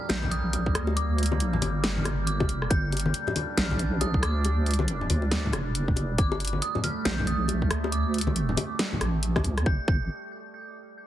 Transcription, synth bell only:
0, 0, Header, 1, 2, 480
1, 0, Start_track
1, 0, Key_signature, -2, "minor"
1, 0, Tempo, 434783
1, 1068, Time_signature, 4, 2, 24, 8
1, 12210, End_track
2, 0, Start_track
2, 0, Title_t, "Synth bell"
2, 0, Program_c, 0, 98
2, 0, Note_on_c, 0, 89, 106
2, 104, Note_on_c, 0, 91, 116
2, 113, Note_off_c, 0, 89, 0
2, 344, Note_on_c, 0, 87, 105
2, 353, Note_off_c, 0, 91, 0
2, 1065, Note_on_c, 0, 86, 109
2, 1088, Note_off_c, 0, 87, 0
2, 2490, Note_off_c, 0, 86, 0
2, 2503, Note_on_c, 0, 86, 94
2, 2984, Note_on_c, 0, 91, 113
2, 3000, Note_off_c, 0, 86, 0
2, 3902, Note_off_c, 0, 91, 0
2, 3944, Note_on_c, 0, 89, 102
2, 4424, Note_on_c, 0, 87, 93
2, 4440, Note_off_c, 0, 89, 0
2, 4533, Note_off_c, 0, 87, 0
2, 4664, Note_on_c, 0, 86, 82
2, 6062, Note_off_c, 0, 86, 0
2, 6828, Note_on_c, 0, 86, 101
2, 7310, Note_on_c, 0, 87, 102
2, 7322, Note_off_c, 0, 86, 0
2, 7532, Note_off_c, 0, 87, 0
2, 7548, Note_on_c, 0, 89, 104
2, 7785, Note_on_c, 0, 91, 120
2, 7795, Note_off_c, 0, 89, 0
2, 8009, Note_off_c, 0, 91, 0
2, 8027, Note_on_c, 0, 87, 108
2, 8745, Note_on_c, 0, 86, 91
2, 8769, Note_off_c, 0, 87, 0
2, 10382, Note_off_c, 0, 86, 0
2, 10666, Note_on_c, 0, 91, 89
2, 10820, Note_off_c, 0, 91, 0
2, 10907, Note_on_c, 0, 91, 91
2, 11131, Note_off_c, 0, 91, 0
2, 12210, End_track
0, 0, End_of_file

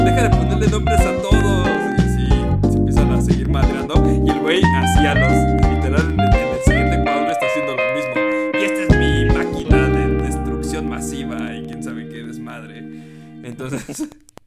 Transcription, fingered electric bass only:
0, 0, Header, 1, 3, 480
1, 0, Start_track
1, 0, Key_signature, -3, "minor"
1, 0, Tempo, 661521
1, 956, Time_signature, 4, 2, 24, 8
1, 3838, Tempo, 699301
1, 5278, Tempo, 756620
1, 6238, Tempo, 805369
1, 6718, Tempo, 825309
1, 9450, End_track
2, 0, Start_track
2, 0, Title_t, "Fingered electric bass"
2, 0, Program_c, 0, 33
2, 0, Note_on_c, 0, 32, 89
2, 216, Note_off_c, 0, 32, 0
2, 236, Note_on_c, 0, 36, 85
2, 587, Note_off_c, 0, 36, 0
2, 614, Note_on_c, 0, 39, 82
2, 712, Note_off_c, 0, 39, 0
2, 953, Note_on_c, 0, 31, 98
2, 1180, Note_off_c, 0, 31, 0
2, 1432, Note_on_c, 0, 35, 83
2, 1806, Note_on_c, 0, 31, 84
2, 1817, Note_off_c, 0, 35, 0
2, 2132, Note_off_c, 0, 31, 0
2, 2151, Note_on_c, 0, 35, 86
2, 2502, Note_off_c, 0, 35, 0
2, 2528, Note_on_c, 0, 38, 81
2, 2627, Note_off_c, 0, 38, 0
2, 2869, Note_on_c, 0, 36, 94
2, 3096, Note_off_c, 0, 36, 0
2, 3353, Note_on_c, 0, 41, 80
2, 3732, Note_on_c, 0, 36, 83
2, 3743, Note_off_c, 0, 41, 0
2, 4052, Note_off_c, 0, 36, 0
2, 4072, Note_on_c, 0, 39, 91
2, 4416, Note_off_c, 0, 39, 0
2, 4440, Note_on_c, 0, 43, 84
2, 4539, Note_off_c, 0, 43, 0
2, 4785, Note_on_c, 0, 36, 98
2, 5015, Note_off_c, 0, 36, 0
2, 6238, Note_on_c, 0, 37, 95
2, 6361, Note_off_c, 0, 37, 0
2, 6368, Note_on_c, 0, 32, 83
2, 6468, Note_off_c, 0, 32, 0
2, 6718, Note_on_c, 0, 36, 78
2, 9034, Note_off_c, 0, 36, 0
2, 9450, End_track
3, 0, Start_track
3, 0, Title_t, "Muted fingered electric bass strokes"
3, 850, Note_on_c, 9, 29, 33
3, 923, Note_off_c, 9, 29, 0
3, 2771, Note_on_c, 9, 29, 36
3, 2843, Note_off_c, 9, 29, 0
3, 4682, Note_on_c, 9, 29, 31
3, 4750, Note_off_c, 9, 29, 0
3, 6609, Note_on_c, 9, 29, 34
3, 6668, Note_off_c, 9, 29, 0
3, 9450, End_track
0, 0, End_of_file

